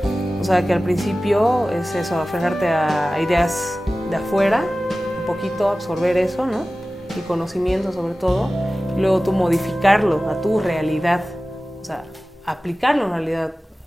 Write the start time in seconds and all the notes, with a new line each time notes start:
0.02 G2 D3 B3 D4 G4, kick, ride
0.50 D3, ride
0.97 B3 A4, snare, ride
1.44 D4 G4, ride
1.91 D4, ride
2.40 B3 D5, ride
2.88 G4, snare, ride
2.93 B4
3.37 D4, kick, ride
3.42 B4
3.87 A2 G4, kick, ride
3.92 C5
4.37 E3, ride
4.89 G3, snare, ride
5.42 G4, ride
5.96 C4, ride
6.51 G3, ride
7.09 G4, snare, ride
7.68 C4, kick, ride
8.28 C2 C3 E4 C5, kick, crash
8.34 E3
8.39 G3
8.44 D4
8.49 E4
10.10 G4, cross-stick
10.17 E5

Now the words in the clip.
O sea, que al principio es eso, aferrarte a ideas de afuera, un poquito absorber eso, ¿no? El conocimiento sobre todo, luego tú modificarlo a tu realidad, o sea, aplicarlo en realidad